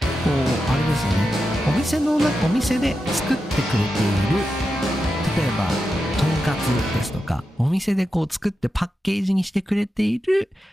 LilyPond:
<<
  \new Staff \with { instrumentName = "Tonewheel organ" } { \time 4/4 \key e \minor \tempo 4 = 138 <e' b' fis''>4. <ais eis' c''>4 <a e' b'>4 <e b fis'>8~ | <e b fis'>1 | <g d' a'>4. <c' g' d''>2 <g d' a'>8~ | <g d' a'>2. <c' g' d''>8 <e' b' fis''>8 |
r1 | }
  \new Staff \with { instrumentName = "Distorted electric guitar" } { \clef bass \time 4/4 \key e \minor <e, b, e>4. <ais, eis ais>4 <a, e a>4 <d a d'>8 | <e, b,>8 r8 <ais, f ais>8 r4. <g, d g>8 r8 | <g, d g>4. <c g c'>4 <c g c'>4 <e b e'>8 | <a, e a>8 <g, d g>4 <e, b, e>8 <g, d g>4 <c g c'>8 <e, b, e>8 |
r1 | }
  \new Staff \with { instrumentName = "Distorted electric guitar" } { \clef bass \time 4/4 \key e \minor <e, b, e>4. <ais, eis ais>4 <a, e a>4 <d a d'>8 | <e, b,>8 r8 <ais, f ais>8 r4. <g, d g>8 r8 | <g, d g>4. <c g c'>4 <c g c'>4 <e b e'>8 | <a, e a>8 <g, d g>4 <e, b, e>8 <g, d g>4 <c g c'>8 <e, b, e>8 |
r1 | }
  \new Staff \with { instrumentName = "Overdriven electric guitar" } { \clef bass \time 4/4 \key e \minor <e, b, e>4. <ais, eis ais>4 <a, e a>4 <d a d'>8 | <e, b,>8 r8 <ais, f ais>8 r4. <g, d g>8 r8 | <g, d g>4. <c g c'>4 <c g c'>4 <e b e'>8 | <a, e a>8 <g, d g>4 <e, b, e>8 <g, d g>4 <c g c'>8 <e g b e'>8 |
r1 | }
  \new Staff \with { instrumentName = "Picked electric bass" } { \clef bass \time 4/4 \key e \minor e,,4. ais,,4 a,,4 d,8 | e,,8 r8 ais,,8 r4. g,,8 r8 | g,,4. c,4 c,4 e,8 | a,,8 g,,4 e,,8 g,,4 c,8 e,,8 |
r1 | }
  \new DrumStaff \with { instrumentName = "Drums" } \drummode { \time 4/4 <hho bd>4 <hho sn>8 bd8 hho8 bd8 <hho sn>8 bd8 | hho4 <hho sn>8 bd8 <hho bd>8 bd8 <hho sn>4 | <cymc bd>4 <hho sn>8 bd8 hho8 bd8 <hho sn>8 bd8 | hho4 <hho sn>8 bd8 <hho bd>8 bd8 sn16 tommh16 <cymc bd>8 |
r4 r4 r4 r4 | }
>>